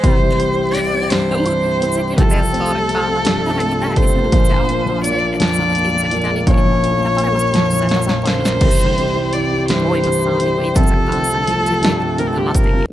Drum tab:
CC |------------|------------|------------|------------|
HH |x-x-x-x-x-x-|x-x-x-x-x-x-|x-x-x-x-x-x-|x-x-x-x-x-x-|
SD |------o-----|------o-----|------o-----|------o-oooo|
BD |o-----------|o---------o-|o-----------|o-----------|

CC |x-----------|------------|
HH |--x-x-x-x-x-|x-x-x-x-x-x-|
SD |------o-----|------o-----|
BD |o-----------|o---------o-|